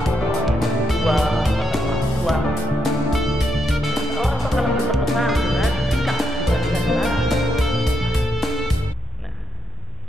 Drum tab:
HH |x-x-x-x-x-x-x-o-|x-x-x-x-x-x-x-x-|x-x-x-x-x-x-x-x-|x-x-x-x-x-x-x-x-|
SD |----o-------o---|----o------ooo-o|----o------oo--o|----o-------o---|
BD |o--o--o-o-o-----|o-----o-o-o---o-|o--o--o-o-o---o-|------o-o-o---o-|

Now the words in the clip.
orang yang lebih tua atau bahkan orang tua. Ini orang itu akan lebih terkesan dengan sikap dibandingkan dengan omongan. Nah.